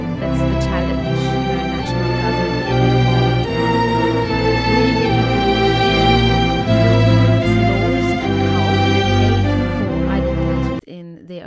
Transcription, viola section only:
Already playing: D3 B3
0.18 E3 C4
0.61 E3 C4
1.04 E3 C4
1.44 E3 C4
1.85 F3 D4
2.26 F3 D4
2.66 F3 D4
3.07 F3 D4
3.47 E3 C4
3.88 E3 C4
4.28 E3 C4
4.67 E3 C4
5.06 E3 C4
5.46 E3 C4
5.85 E3 C4
6.26 E3 C4
6.65 F3 C4
7.04 F3 C4
7.42 F3 C4
7.82 F3 C4
8.22 E3 C4
8.62 E3 C4
9.03 F3 B3
9.45 F3 B3
9.88 E3 C4
10.31 E3 C4
10.75 E3 C4

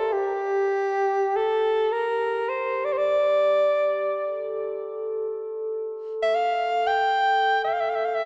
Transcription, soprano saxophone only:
0.00 A4
0.13 G4
1.36 A4
1.92 A#4
2.49 C5
2.85 D5
2.93 C5
2.98 D5
6.23 E5
6.35 F5
6.87 G5
7.64 E5
7.74 F5
7.81 E5
7.90 F5
7.96 E5
8.05 F5
8.15 E5

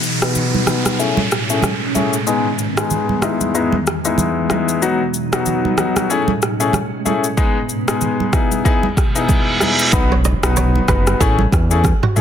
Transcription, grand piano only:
0.22 B3 D#4 F#4 B4
0.67 B3 D#4 F#4 B4
0.99 A3 C#4 E4 G#4
1.50 A3 C#4 E4 G#4
1.95 A3 C#4 E4 G#4
2.27 G#3 B3 D#4 G#4
2.77 G#3 B3 D#4 G#4
3.23 G#3 B3 D#4 E4
3.54 G#3 B3 D#4 E4
4.05 G#3 B3 D#4 E4
4.50 G#3 B3 D#4 E4
4.82 F#3 B3 D#4 F#4
5.32 F#3 B3 D#4 F#4
5.78 F#3 B3 D#4 F#4
6.10 A3 C#4 E4 G#4
6.60 A3 C#4 E4 G#4
7.05 A3 C#4 E4 G#4
7.37 G#3 B3 D#4 G#4
7.88 G#3 B3 D#4 G#4
8.33 B3 D#4 E4 G#4
8.65 B3 D#4 E4 G#4
9.15 B3 D#4 E4 G#4
9.61 B3 D#4 E4 G#4
9.93 B3 D#4 F#4 B4
10.43 B3 D#4 F#4 B4
10.88 B3 D#4 F#4 B4
11.20 A3 C#4 E4 G#4
11.71 A3 C#4 E4 G#4
12.16 A3 C#4 E4 G#4

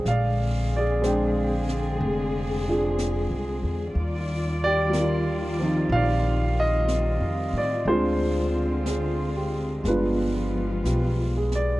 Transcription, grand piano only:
Already playing: G#4
0.08 D5 F5
0.76 G#4 D5
1.02 G#3 C4 D4
1.06 G5
2.67 D4 F4 G#4
4.64 G4 D5
4.89 G3 A#4
5.00 F4
5.59 F3 C4 D#4
5.92 D5 F5
6.60 D#5
7.58 D5
7.87 G#3 C4 D4 F4 C5
8.87 G#4
9.36 G4
9.85 G#3 B3 D4 B4
9.89 F4
10.86 G4
11.37 G#4
11.55 D5

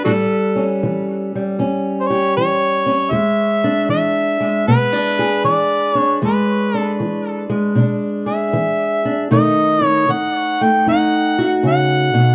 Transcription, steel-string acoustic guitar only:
0.05 A2 G3
0.56 C#4
0.83 E3
1.35 G3
1.59 E2 C#4
2.10 G4
2.37 E3
2.86 C#4
3.11 E2 G#3
3.64 D4
3.89 E3
4.40 G#3
4.68 B2 B3
4.92 D4
5.19 G#4
5.44 E3
5.95 D4
6.22 E2 G#3
6.74 D4
7.00 E3
7.50 G#3
7.75 B2 D4
8.26 G#4
8.53 E3
9.05 D4
9.31 B2 D#3 A3 D#4
9.81 D#4
10.08 D#3
10.61 A3
10.86 F#2 D#4
11.38 F#4
11.63 C#3
12.14 B2

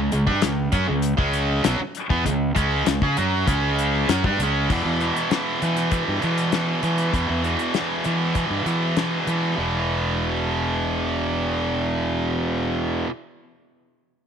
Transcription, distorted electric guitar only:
Already playing: C#3 G#3
0.12 C#3 G#3
0.27 G3 D4
0.42 C#3 G#3
0.73 F#3 C#4
0.88 C#3 G#3
1.17 C#3 G#3 C#4
1.64 B2 F#3
1.80 muted distorted electric guitar stroke
2.10 E3 B3
2.25 C#3 G#3
2.55 C#3 G#3 C#4
2.88 C#3 G#3
3.03 C#4 G#4
3.17 F#3 C#4 F#4
3.47 C#3 G#3 C#4
4.09 F#3 C#4
4.25 G3 D4
4.41 C#3 G#3 C#4
4.70 E2 B2 E3
5.01 E2 B2 E3
5.30 E2 B2 E3
5.62 E2 B2 E3
5.91 E2 B2 E3
6.22 E2 B2 E3
6.52 E2 B2 E3
6.83 E2 B2 E3
7.13 E2 B2 E3
7.43 E2 B2 E3
7.74 E2 B2 E3
8.04 E2 B2 E3
8.35 E2 B2 E3
8.66 E2 B2 E3
8.97 E2 B2 E3
9.27 E2 B2 E3
9.57 E2 B2
9.61 E3

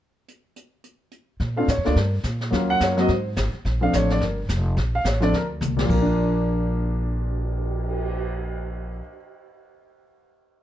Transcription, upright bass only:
1.40 A#2
1.68 A2
1.77 F2
1.87 D2
1.96 G2
2.24 A#2
2.52 D#2
2.80 F#2
3.09 G#2
3.37 G#1
3.53 muted upright bass stroke
3.65 A#1
3.93 A1
4.21 G1
4.49 F1
4.77 A#1
5.05 A1
5.32 D2
5.61 C2
5.89 A#1

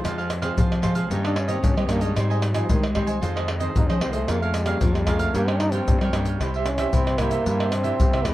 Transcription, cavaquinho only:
0.05 F4 G#4 C5 F5
0.18 G#4 C5 F5
0.30 muted cavaquinho stroke
0.42 G#4 C5 F5
0.57 F4 G#4 C5 F5
0.82 F4 G#4 C5 F5
0.95 G#4 C5 F5
1.11 D#4 G4 C#5 D#5
1.24 G4 C#5 D#5
1.36 muted cavaquinho stroke
1.48 G4 C#5 D#5
1.77 G4 C#5 D#5
1.89 D#4 G4 C#5 D#5
2.01 G4 C#5 D#5
2.16 G4 C5 D#5 G#5
2.30 C5 D#5 G#5
2.42 muted cavaquinho stroke
2.54 C5 D#5 G#5
2.69 G4 C5 D#5 G#5
2.95 G4 C5 D#5 G#5
3.07 C5 D#5 G#5
3.21 F4 G#4 C5 D#5
3.36 G#4 C5 D#5
3.48 muted cavaquinho stroke
3.60 G#4 C5 D#5
3.89 G#4 C5 D#5
4.01 F4 G#4 C5 D#5
4.13 G#4 C5 D#5
4.28 F4 A#4 C#5 F5
4.42 A#4 C#5 F5
4.55 muted cavaquinho stroke
4.67 A#4 C#5 F5
4.82 F4 A#4 C#5 F5
5.07 F4 A#4 C#5 F5
5.19 A#4 C#5 F5
5.35 G4 A#4 C#5 G5
5.49 A#4 C#5 G5
5.61 muted cavaquinho stroke
5.73 A#4 C#5 G5
6.02 A#4 C#5 G5
6.14 G4 A#4 C#5 G5
6.27 A#4 C#5 G5
6.42 E4 G4 C5 E5
6.56 G4 C5 E5
6.79 G4 C5 E5
6.94 E4 G4 C5 E5
7.19 E4 G4 C5 E5
7.31 G4 C5 E5
7.47 E4 G4 C5 E5
7.61 G4 C5 E5
7.83 G4 C5 E5
8.14 G4 C5 E5
8.25 E4 G4 C5 E5

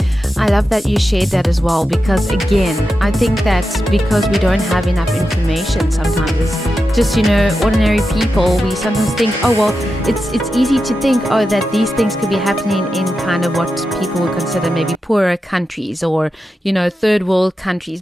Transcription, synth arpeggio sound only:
1.93 A4
2.06 A3
2.17 A3
2.30 A3
2.42 A4
2.54 A3
2.66 A3
2.78 A3
2.90 A4
3.02 A3
3.14 A3
3.26 A3
3.38 G#4
3.51 A3
3.62 A3
3.75 A4
3.87 A3
3.99 A4
4.11 A3
4.23 A3
4.35 A4
4.47 A3
4.59 A3
4.72 A4
5.80 E4
5.92 E3
6.04 E3
6.17 E3
6.28 E4
6.41 E3
6.53 E3
6.65 E3
6.77 E4
6.89 E3
7.01 E3
7.14 E3
7.25 D#4
7.38 E3
7.50 E3
7.62 E4
7.74 E3
7.86 D#4
7.98 E3
8.10 E3
8.22 C#4
8.34 E3
8.46 E3
8.59 B3

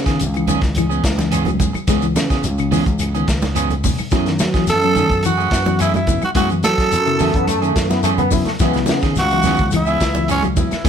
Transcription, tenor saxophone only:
4.70 A4
5.26 F#4
5.81 E4
5.96 E4
6.24 F#4
6.37 F#4
6.64 A4
9.19 F#4
9.76 E4
10.31 C#4
10.61 E4

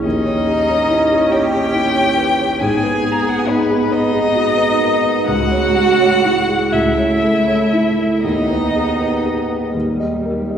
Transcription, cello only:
0.04 D#4
1.32 G4
2.62 G#4
3.47 B3
3.91 D#4
5.29 F#4
6.73 E4
8.24 D#4

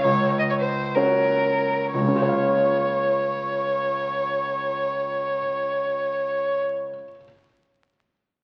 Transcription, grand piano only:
0.04 C#2
0.96 C#4 F#4 C#5
1.94 C#2
2.01 C#3
2.08 C#4
2.15 F4
2.22 C#5
2.29 F5

